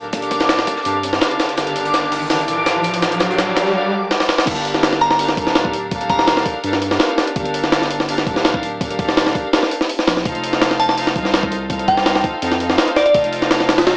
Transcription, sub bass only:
Already playing: D1
0.86 G2
1.58 G1
2.48 D1
4.47 G1
5.37 D1
6.64 G2
7.36 G1
8.27 D1
10.07 A#1
10.25 F1
11.16 C2
12.42 F2
13.14 F1

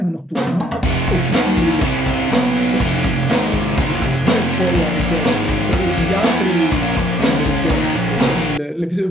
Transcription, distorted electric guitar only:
0.84 F2 C3 F3
1.32 D#3 A#3 D#4
1.82 C3 G3 C4
2.31 B2 F#3 B3
2.80 F2 C3 F3
3.07 F2 C3
3.29 G#2 D#3 G#3
3.80 A#2 F3 A#3
4.04 F2 C3
4.27 F2 C3 F3
4.77 A#2 F3 A#3
5.24 G#2 D#3 G#3
5.73 F3 C4 F4
6.23 E3 B3 E4
6.72 A#2 F3 A#3
6.96 A#2 F3
7.19 C#3 G#3 C#4
7.71 D#3 A#3 D#4
7.95 A#2 F3
8.18 A#2 F3 A#3

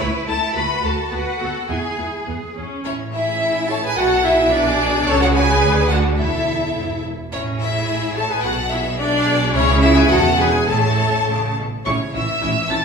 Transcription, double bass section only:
0.28 C#2
0.55 D2
0.83 D2
1.12 D2
1.40 D2
1.69 E2
1.98 E2
2.27 E2
2.56 E2
2.85 A1
3.97 B1
5.08 C#2
5.63 D2
6.19 E1
6.76 E1
7.33 A1
8.44 B1
9.54 C#2
10.11 E1
10.69 A1
11.86 A1
12.15 A1
12.43 A1
12.70 A1

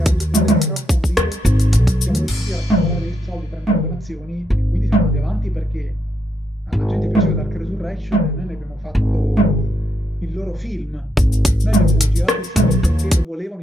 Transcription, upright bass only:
Already playing: D#2
1.17 D#2
1.45 G#1
1.73 B1
2.15 D#2
2.28 G#1
4.50 G#1
6.73 G#1
8.95 G#1
11.17 G#1
12.56 B1
12.83 D#2

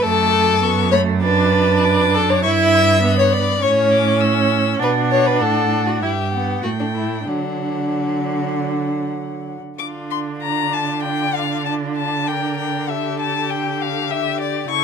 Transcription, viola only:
0.03 A3
0.63 B3
0.92 A3
1.23 D4
2.44 E4
3.03 B3
3.61 C#4
4.80 D4
6.02 E4
6.33 B3
6.64 A3
7.27 F#3
9.80 D4
12.88 G4
14.71 E4

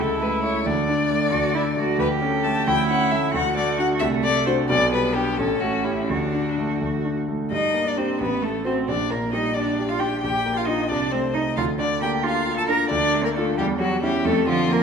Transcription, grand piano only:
0.00 C#2
0.21 A3
0.43 E4 A4
0.66 D2
0.89 D4
1.10 A3
1.32 D2
1.54 D4
1.77 A3
1.98 D2
2.22 C#4
2.45 A3
2.67 D2
2.91 C#4
3.12 A3
3.34 D2
3.57 A3
3.79 D4 F#4
4.02 C2
4.23 A3
4.46 D4 F#4
4.70 B1
4.93 G3
5.16 D4 G4
5.38 A1
5.62 A3
5.85 C#4 G4
6.10 D2
6.33 D4
6.58 A3
6.81 D2
7.05 D4
7.28 A3
7.51 G2
7.74 A#3
7.97 D4 G4
8.20 A1
8.43 A3
8.65 C4 F#4
8.88 A#1
9.10 A#2
9.33 G3
9.56 D4
9.79 G4
10.00 D4
10.24 A#1
10.46 A#3
10.67 D4 F4
10.91 C2
11.13 A3
11.34 D#4
11.57 D2
11.80 D3
12.02 A#3
12.24 D4
12.46 F4
12.68 D4
12.91 D2
13.14 A3
13.37 D4 F4
13.59 E2
13.81 G3
14.03 C#4 E4
14.25 F2
14.47 D3
14.71 F3

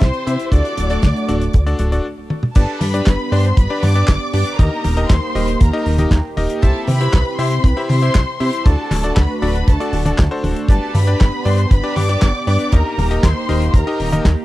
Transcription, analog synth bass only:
0.02 C2
0.27 C3
0.52 D2
0.78 D1
1.03 D2
1.29 D1
1.54 D2
1.79 D1
2.56 G1
2.81 G2
3.07 G1
3.32 G2
3.57 G1
3.83 G2
4.08 G1
4.34 G2
4.59 D#2
4.85 D#1
5.10 D#2
5.35 D#1
5.61 D#2
5.86 D#1
6.11 D#2
6.37 D#1
6.63 C2
6.88 C3
7.13 C2
7.39 C3
7.64 C2
7.89 C3
8.15 C2
8.40 C3
8.66 D2
8.91 D1
9.17 D2
9.42 D1
9.68 D2
9.93 D1
10.19 D2
10.44 D1
10.69 G1
10.95 G2
11.21 G1
11.45 G2
11.71 G1
11.96 G2
12.22 G1
12.47 G2
12.73 D#2
12.98 D#1
13.23 D#2
13.49 D#1
13.74 D#2
14.00 D#1
14.25 D#2

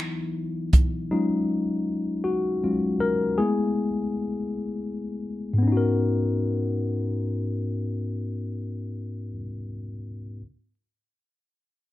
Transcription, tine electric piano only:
Already playing: E3 F#3 B3 D#4 E4
1.11 F#3 G#3 C#4 D#4 F4
2.24 F#4
2.63 F#3 G#3 C#4 F4
3.00 A#4
3.38 G#3 A3 B3 E4 G#4
5.54 G#2
5.58 B3
5.63 C#4
5.68 D#4
5.72 F#4
5.77 A#4

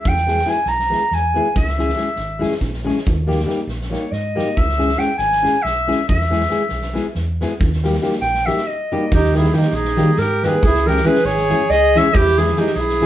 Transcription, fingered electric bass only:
0.06 E2
0.66 B1
1.11 E2
1.56 C#2
2.18 G#1
2.63 A#1
3.07 D#2
3.67 A#1
4.12 G#2
4.57 C#2
5.19 G#1
5.64 B1
6.09 E2
6.71 B1
7.15 E2
7.60 D#2
8.22 A#1
9.12 D#2
9.73 A#1
10.18 G#2
10.63 C#2
11.25 G#1
11.69 C#2
12.14 E2
12.76 B1

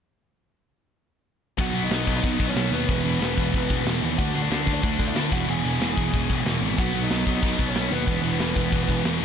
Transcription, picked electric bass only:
1.58 B1
1.74 B1
1.90 B1
2.08 B1
2.23 B1
2.40 B1
2.55 B1
2.70 D#2
2.89 E1
3.04 E1
3.21 E1
3.37 E1
3.54 E1
3.70 E1
3.86 E1
4.02 D#2
4.19 D2
4.34 D2
4.50 D2
4.66 D2
4.83 D2
4.99 D2
5.15 D2
5.32 E1
5.48 E1
5.64 E1
5.80 E1
5.97 E1
6.13 E1
6.29 E1
6.45 E1
6.61 G#1
6.78 B1
6.95 B1
7.11 B1
7.26 B1
7.43 B1
7.59 B1
7.75 B1
7.91 D#2
8.07 E1
8.22 E1
8.40 E1
8.56 E1
8.72 E1
8.88 E1
9.04 E1
9.21 G#1

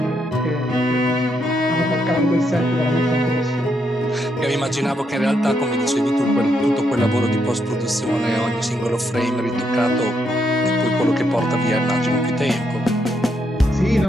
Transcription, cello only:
0.69 B3
1.43 D#4
2.17 C#4
2.54 B3
3.57 B3
3.65 A#3
5.12 G#3
5.49 B3
5.86 C#4
6.97 B3
8.06 A#3
9.52 B3
10.27 D#4
11.01 C#4
11.39 B3
12.51 A#3
13.98 G#3

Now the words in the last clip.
dire. E, e, hanno calcato quel set veramente tante persone. Mi immaginavo che in realtà, come dicevi tu, quel, tutto quel lavoro di post-produzione, ogni singolo frame ritoccato, è poi quello che porta via, immagino, più tempo. Sì, no,